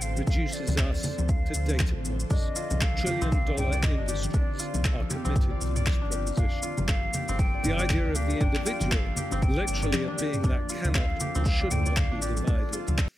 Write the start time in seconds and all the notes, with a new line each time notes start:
Already playing: A1 D3 F3 C4 A4 C5
0.01 F5, shaker
0.17 high conga, shaker
0.27 D2 F5, kick, shaker
0.53 D5, shaker
0.67 D2, high conga, low conga, shaker
0.78 D5, kick, clap, shaker
0.93 high conga
1.03 low conga, shaker
1.18 D2, high conga, shaker
1.29 F5, kick, shaker
1.54 D2, shaker
1.69 shaker
1.79 kick, clap, high conga, shaker
1.94 A1
2.05 high conga, shaker
2.20 shaker
2.30 C2 D#3 D4 G4 D#5, kick, mid tom, shaker
2.56 F4, shaker
2.70 C2, high conga, low conga, shaker
2.81 A4 F5, kick, clap, shaker
2.97 high conga
3.07 G4, low conga, shaker
3.21 C2 C4, high conga, shaker
3.32 F5, kick, high conga, shaker
3.47 D5
3.57 C2 G5, mid tom, low conga, shaker
3.72 D5, shaker
3.83 D#5, kick, clap, mid tom, low conga, shaker
3.98 G1 D4
4.08 G4 D5, shaker
4.23 high conga, shaker
4.34 C2 D4 F4, kick, shaker
4.59 F4, shaker
4.74 C2, high conga, low conga, shaker
4.85 A4, kick, clap, shaker
5.00 high conga
5.10 G4, low conga, shaker
5.25 C2 C4, high conga, shaker
5.36 kick, mid tom, shaker
5.50 D5
5.61 C2, shaker
5.76 D5, mid tom, shaker
5.86 kick, clap, high conga, shaker
6.01 G1 D4
6.12 G4, high conga, shaker
6.27 shaker
6.37 G1 F3 A#3 D4 G4 F5, kick, mid tom, shaker
6.62 F4, shaker
6.77 G1, high conga, low conga, shaker
6.88 A4 F5, kick, clap, shaker
7.03 high conga
7.13 G4, low conga, shaker
7.28 G1 C4, high conga, shaker
7.39 G5, kick, high conga, shaker
7.54 D5
7.64 G1, mid tom, low conga, shaker
7.79 D5, shaker
7.90 kick, clap, mid tom, low conga, shaker
8.04 D2 D4
8.15 G4 F5, shaker
8.30 high conga, shaker
8.40 G1 D4 G5, kick, mid tom, shaker
8.55 clap
8.65 F4 G5, shaker
8.80 G1, high conga, low conga, shaker
8.91 A4 F5, kick, clap, shaker
9.06 high conga
9.16 G4, low conga, shaker
9.31 G1 C4, high conga, shaker
9.42 G5, kick, mid tom, swell, shaker
9.57 D5
9.67 G1, shaker
9.82 D5, mid tom, shaker
9.93 clap, high tom, high conga, shaker
10.08 D4, high tom
10.18 G4, high conga, shaker
10.33 mid tom, shaker
10.44 D2 D3 A3 C4 D4 F4 A4 D5, kick, mid tom, shaker
10.69 F4, shaker
10.84 D2, high conga, low conga, shaker
10.95 A4 F5, kick, clap, shaker
11.10 high conga
11.20 G4, low conga, shaker
11.35 D2 C4, high conga, shaker
11.45 F5, kick, high conga, shaker
11.61 D5
11.71 D2 G5, mid tom, low conga, shaker
11.86 D5, shaker
11.97 F5, kick, clap, mid tom, low conga, shaker
12.11 A1 D4
12.22 G4 D5, shaker
12.37 high conga, shaker
12.47 D2 D4, kick, shaker
12.73 F4, shaker
12.87 D2, high conga, low conga, shaker
12.98 A4, kick, clap, shaker